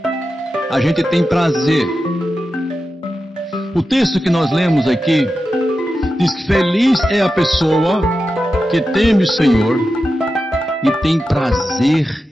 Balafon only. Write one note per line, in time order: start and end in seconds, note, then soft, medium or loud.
0.00 0.20 E5 medium
0.04 0.37 C4 medium
0.13 0.28 G5 soft
0.22 0.36 F5 medium
0.30 0.45 E5 medium
0.39 0.53 F5 medium
0.46 0.61 E5 medium
0.54 0.87 G4 medium
0.54 0.69 D5 medium
0.62 0.77 C5 medium
0.70 0.86 B4 medium
0.78 0.94 C5 medium
0.87 1.03 D5 medium
0.96 1.11 B4 medium
1.05 1.37 C5 medium
1.14 1.28 A4 medium
1.22 1.36 B4 medium
1.30 1.45 A4 medium
1.39 1.53 G4 medium
1.46 1.61 A4 medium
1.55 1.88 C4 medium
1.55 1.70 G4 medium
1.62 1.78 A4 medium
1.71 1.86 G4 medium
1.80 1.95 F4 medium
1.88 2.03 E4 medium
1.97 2.11 F4 medium
2.05 2.38 F3 medium
2.21 2.71 A4 medium
2.37 2.87 G4 medium
2.54 2.87 C4 medium
2.70 3.20 D5 medium
3.03 3.37 G3 medium
3.36 3.86 D5 medium
3.53 3.86 G3 medium
3.53 4.03 G4 medium
4.02 4.36 C4 medium
4.27 4.43 E5 medium
4.36 4.52 F5 medium
4.44 4.60 G5 medium
4.51 4.86 G4 medium
4.51 4.68 D5 medium
4.60 4.76 E5 medium
4.68 4.84 F5 medium
4.77 4.93 E5 medium
4.85 5.01 D5 medium
4.93 5.01 C5 medium
5.02 5.10 C5 medium
5.02 5.18 D5 medium
5.11 5.27 C5 medium
5.19 5.35 B4 medium
5.28 5.44 C5 medium
5.36 5.52 B4 medium
5.46 5.60 A4 medium
5.53 5.86 C4 medium
5.53 5.69 B4 medium
5.61 5.77 A4 medium
5.69 5.85 G4 medium
5.78 5.94 F4 medium
5.87 6.02 E4 medium
5.95 6.10 D4 medium
6.03 6.36 C4 medium
6.20 6.70 G5 medium
6.53 6.87 E5 medium
6.87 7.20 G4 medium
7.20 7.70 F5 medium
7.36 7.70 G4 medium
7.69 8.03 C5 medium
8.02 8.36 F3 medium
8.11 8.26 F5 medium
8.20 8.35 G5 medium
8.27 8.43 F5 medium
8.36 8.51 E5 medium
8.44 8.60 D5 medium
8.53 8.86 A4 medium
8.53 8.69 E5 medium
8.61 8.76 D5 medium
8.70 8.85 C5 medium
8.78 8.93 D5 medium
8.87 9.20 C4 medium
8.87 9.02 C5 medium
8.96 9.11 B4 medium
9.05 9.19 A4 medium
9.13 9.28 B4 medium
9.22 9.36 C5 medium
9.29 9.44 B4 medium
9.38 9.70 C4 medium
9.38 9.53 A4 medium
9.47 9.61 G4 medium
9.54 9.69 F4 medium
9.63 9.77 E4 medium
9.71 9.86 D4 medium
9.71 9.86 F4 medium
9.79 9.94 E4 medium
9.87 10.02 F4 medium
9.96 10.11 E4 medium
10.05 10.37 C4 medium
10.21 10.70 G5 medium
10.54 10.86 E5 medium
10.87 11.20 G4 medium
11.20 11.70 F5 medium
11.36 11.69 G4 medium
11.70 11.97 C4 medium
11.70 11.97 G5 medium